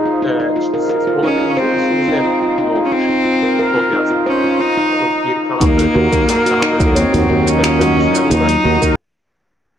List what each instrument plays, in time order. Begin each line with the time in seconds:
Already playing: fretless electric bass D#2, ambient pad D#4 G#4 C5 F5
0.06 handpan F4
0.22 handpan D#4
0.40 handpan D#4
0.56 handpan F4
0.74 handpan A#4
0.89 handpan A#4
1.07 handpan F4
1.23 cello C#4, handpan D#4
1.41 handpan F4
1.57 cello C4, handpan C5
1.74 handpan F4
1.90 handpan F4
2.08 handpan D#4
2.24 handpan F4
2.42 handpan F4
2.58 handpan D#4
2.76 handpan F4
2.85 cello C#4
2.92 cello C4, handpan D#4
3.09 handpan D#4
3.25 handpan F4
3.43 handpan A#4
3.59 handpan A#4
3.76 handpan F4
3.93 handpan D#4
4.11 handpan F4
4.26 cello C#4, handpan C5
4.44 handpan F4
4.60 cello D#4, handpan F4
4.77 handpan D#4
5.61 fretless electric bass D#2, ambient pad F#3 D#4 A#4, cello A#3, handpan D#4, kick, open hi-hat, shaker
5.78 handpan D#4, open hi-hat, shaker
5.95 fretless electric bass D#2, handpan F#4
6.12 fretless electric bass D#2, handpan A#4, kick, open hi-hat, shaker
6.28 handpan A#4, open hi-hat, djembe slap, shaker
6.46 handpan F#4, open hi-hat, shaker
6.62 handpan D#4, finger snap
6.79 fretless electric bass D#2, handpan F#4, kick, djembe slap, shaker
6.96 cello C4, handpan C#5, open hi-hat, djembe tone, shaker
7.13 fretless electric bass D#2, handpan F#4, open hi-hat, djembe bass, shaker
7.29 fretless electric bass D#2, handpan F#4
7.46 cello C#4, handpan D#4, open hi-hat, shaker
7.63 handpan F4, finger snap, open hi-hat, shaker
7.81 handpan F#4, open hi-hat, djembe tone, shaker
7.97 handpan D#4
8.14 handpan F4, shaker
8.30 fretless electric bass D#2, handpan D#4, cello D#4, open hi-hat, shaker
8.48 handpan D#4, open hi-hat, shaker
8.64 fretless electric bass D#2, handpan F#4, djembe slap
8.82 fretless electric bass D#2, handpan A#4, kick, open hi-hat, shaker